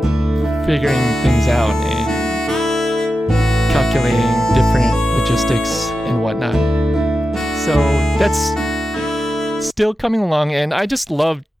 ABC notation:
X:1
M:4/4
L:1/16
Q:"Swing 16ths" 1/4=74
K:Dlyd
V:1 name="Harmonica"
z4 F2 G2 A2 F2 E3 z | F3 G A4 c6 z2 | z4 F2 G2 A2 F2 E3 z |]
V:2 name="Steel-string acoustic guitar"
[D,A,DE]2 [A,DE]2 [D,A,DE]2 [A,DE]2 [D,A,DE]2 [A,DE]2 [D,A,DE]4 | [A,,E,A,CE]2 [A,CE]2 [A,,E,A,CE]2 [A,CE]2 [E,A,CE]2 [A,CE]2 [A,,E,A,CE]4 | [D,A,DE]2 [A,DE]2 [D,A,DE]2 [A,DE]2 [D,A,DE]2 [A,DE]2 [D,A,DE]4 |]
V:3 name="Fingered electric bass" clef=bass
D,,6 D,,8- D,,2 | A,,,6 A,,,8- A,,,2 | D,,6 D,,8- D,,2 |]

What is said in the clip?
figuring things out and calculating different logistics and whatnot. So that's still coming along, and I just love